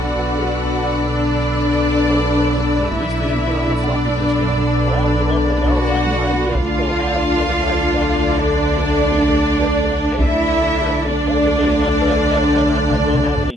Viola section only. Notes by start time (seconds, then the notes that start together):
Already playing: D3 D4
2.91 D3 D4
6.55 D3 D4
10.20 D3 D4